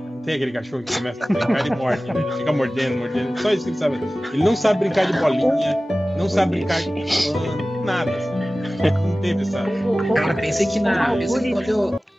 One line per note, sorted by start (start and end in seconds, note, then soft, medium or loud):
0.00 1.29 B2 soft
0.00 1.30 B3 soft
0.00 0.87 D4 soft
0.00 0.86 B4 medium
0.89 1.33 F#4 medium
1.34 2.86 B2 medium
1.34 2.11 D5 medium
1.63 2.14 B3 soft
1.89 2.39 F#4 soft
2.15 2.88 B4 soft
2.15 2.87 C#5 medium
2.40 2.90 F#4 soft
2.65 2.89 B3 soft
2.89 4.15 D3 soft
2.89 3.60 B4 medium
3.14 3.63 B3 soft
3.39 4.01 F#4 soft
3.64 4.41 B3 soft
3.88 4.41 D4 soft
4.02 4.39 A4 medium
4.15 4.40 F#4 soft
4.41 5.64 D3 medium
4.41 5.13 F#5 medium
4.67 5.77 A3 soft
4.90 5.63 D4 soft
5.15 5.89 A4 soft
5.15 5.86 E5 medium
5.40 5.88 D5 medium
5.65 5.89 D4 soft
5.89 7.30 F#2 medium
5.89 6.58 D5 medium
6.14 7.09 A3 soft
6.37 6.85 D4 soft
6.62 7.34 A4 medium
6.86 7.34 D4 soft
7.10 7.34 A3 medium
7.34 8.76 B2 medium
7.34 7.40 B4 medium
7.41 7.46 A4 medium
7.47 8.05 B4 medium
7.59 8.06 A3 medium
7.83 8.54 D4 soft
8.07 8.79 A3 soft
8.07 8.76 D5 medium
8.31 8.79 F#3 soft
8.55 8.79 D4 medium
8.79 10.31 G2 medium
8.79 9.50 E5 medium
9.04 9.52 G3 soft
9.28 10.07 B3 soft
9.53 10.35 G3 soft
9.53 9.92 D5 medium
9.80 10.36 D3 soft
9.93 10.33 G4 medium
10.08 10.35 B3 soft
10.36 11.87 E2 soft
10.36 11.09 E5 medium
10.62 11.78 G3 soft
10.88 11.64 B3 soft
11.13 11.39 G4 soft
11.13 11.88 D5 medium
11.40 11.92 B4 soft
11.65 11.92 B3 soft
11.92 11.98 A2 soft
11.92 11.98 C#5 medium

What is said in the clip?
Não tem aquele cachorro que começa a brincar e morde, né? Ele fica mordendo, mordendo. Só isso que ele sabe. Ele não sabe brincar de bolinha, não sabe brincar de pano, com nada, assim. Não teve essa. Cara, pensei que na. Pensei que quando eu,